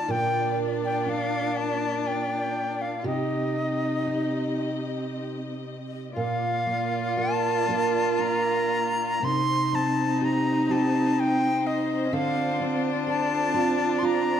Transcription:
0.00 0.66 D3 medium
0.00 0.11 D#4 medium
0.00 1.06 F4 soft
0.00 3.01 F4 medium
0.00 3.01 D5 medium
0.00 0.12 A5 medium
0.08 3.04 A#2 medium
0.08 3.02 A#3 medium
0.08 2.98 D4 loud
0.08 3.04 A#4 medium
0.08 0.59 G5 loud
0.85 1.00 G5 medium
1.00 1.11 G5 medium
1.06 3.14 D4 medium
1.06 1.58 F5 medium
1.57 2.08 A5 medium
2.07 2.83 G5 medium
2.82 3.05 F5 medium
2.99 3.06 F4 soft
3.04 6.14 C3 medium
3.04 6.12 C4 medium
3.04 5.63 D#4 medium
3.04 6.15 G4 medium
3.04 6.12 G4 medium
3.04 6.12 D#5 medium
3.04 5.07 D#5 medium
4.06 6.25 D#4 soft
6.13 9.22 A#2 medium
6.13 9.19 A#3 medium
6.13 9.17 F4 loud
6.13 9.19 F4 medium
6.13 9.19 D5 medium
6.13 7.19 F5 loud
6.67 7.67 A#3 medium
7.17 7.68 A#4 medium
7.17 8.22 A5 loud
7.68 9.33 A#3 medium
7.68 8.19 D4 medium
7.68 9.33 A#4 medium
8.19 9.76 D4 medium
8.19 9.26 A#5 loud
9.22 12.13 C3 medium
9.22 14.40 C4 medium
9.22 12.10 D#4 medium
9.22 12.07 D#4 loud
9.22 14.40 C5 medium
9.22 9.76 C6 loud
9.73 10.69 C4 medium
9.73 10.26 A5 loud
10.21 10.69 G4 medium
10.21 10.73 A#5 loud
10.69 12.60 C4 medium
10.69 12.22 G4 medium
10.69 11.21 A5 medium
11.20 11.68 G5 loud
11.67 12.15 D#5 medium
12.06 12.14 C#4 medium
12.12 14.40 D3 medium
12.12 14.40 D4 loud
12.12 14.40 F4 medium
12.12 12.83 F5 medium
12.60 13.54 C4 medium
13.07 13.54 A4 medium
13.07 14.00 A5 loud
13.54 14.40 C4 medium
13.54 14.02 F4 medium
13.99 14.40 F4 medium
13.99 14.07 C6 medium
14.05 14.40 A#5 loud

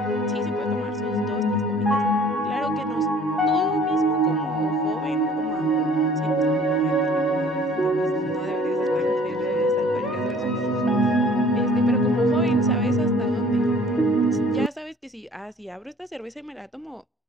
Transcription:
0.00 1.41 G#3 medium
0.00 3.57 G#4 medium
0.00 1.41 B4 medium
0.00 0.59 F#5 soft
0.00 14.66 A#5 medium
1.41 10.03 D#4 medium
1.85 3.16 G#5 medium
1.90 3.18 C#6 soft
3.05 11.01 C#5 medium
3.31 10.16 F#5 medium
3.38 4.68 F#5 medium
6.30 7.60 C#5 soft
7.78 8.65 F#4 soft
8.26 14.66 G#3 medium
8.26 10.03 B4 medium
8.85 14.66 B3 medium
8.91 10.22 B4 soft
9.24 14.66 G#4 medium
10.02 10.89 D#5 loud
10.87 11.50 G#5 medium
12.17 13.47 A#4 soft
13.97 14.66 D#4 medium

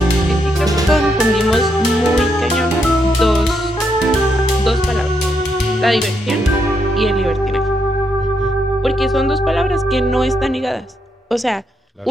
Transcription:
0.00 0.18 B1 medium
0.00 0.38 F3 medium
0.00 0.38 B3 medium
0.00 0.38 D4 medium
0.00 0.72 G4 medium
0.10 ride medium
0.22 0.84 D2 medium
0.22 kick soft
0.55 0.85 F4 medium
0.55 hi-hat pedal medium
0.65 snare medium
0.76 snare medium
0.87 1.49 A1 medium
0.87 1.18 G4 medium
0.87 kick medium
0.87 crash medium
1.20 1.50 A4 medium
1.20 hi-hat pedal soft
1.20 ride medium
1.41 ride soft
1.52 2.14 E2 medium
1.52 1.86 G4 loud
1.52 kick soft
1.52 ride medium
1.85 2.18 A4 medium
1.85 hi-hat pedal medium
1.85 ride medium
2.05 2.47 E3 soft
2.05 2.47 B3 soft
2.05 2.47 D4 medium
2.05 2.47 G#4 medium
2.05 ride soft
2.17 2.79 E2 medium
2.17 2.48 G#4 medium
2.17 kick soft
2.17 ride medium
2.50 2.81 F4 medium
2.50 hi-hat pedal soft
2.50 ride medium
2.71 2.81 E3 medium
2.71 2.81 B3 medium
2.71 2.82 D4 medium
2.71 2.81 G#4 medium
2.71 ride soft
2.82 3.44 B1 medium
2.82 3.14 E4 medium
2.82 kick soft
2.82 ride medium
3.15 hi-hat pedal soft
3.15 ride medium
3.19 3.50 E4 medium
3.35 ride soft
3.46 3.97 A1 medium
3.46 3.77 F4 medium
3.46 kick soft
3.46 ride medium
3.77 3.81 G#4 medium
3.77 hi-hat pedal medium
3.77 ride soft
3.82 4.15 A4 medium
4.01 4.07 A1 soft
4.01 4.12 G3 medium
4.01 4.12 C4 medium
4.01 4.12 E4 medium
4.01 ride soft
4.13 4.80 C2 medium
4.13 4.37 G4 medium
4.13 kick soft
4.13 ride medium
4.39 4.69 G4 medium
4.48 hi-hat pedal medium
4.48 ride medium
4.74 5.99 F#4 medium
4.83 5.41 D2 medium
4.83 kick soft
4.83 ride medium
5.21 hi-hat pedal medium
5.21 ride soft
5.45 5.52 D2 soft
5.45 ride soft
5.60 5.98 A2 medium
5.60 kick soft
5.60 ride medium
6.01 6.42 G#2 medium
6.01 hi-hat pedal medium
6.01 ride medium
6.28 6.40 G3 medium
6.28 6.44 D4 medium
6.28 6.44 F4 medium
6.28 6.44 B4 medium
6.28 ride soft
6.41 10.44 G3 medium
6.46 10.44 G1 medium
6.46 10.49 D4 medium
6.46 10.46 G4 medium
6.46 kick soft
6.46 crash medium
6.50 10.53 F4 medium
6.50 10.56 B4 medium
6.76 cymbal swell soft

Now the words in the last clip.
es que creo que confundimos muy cañón dos, dos palabras, la diversión y el libertinaje, porque son dos palabras que no están ligadas. O sea, claro.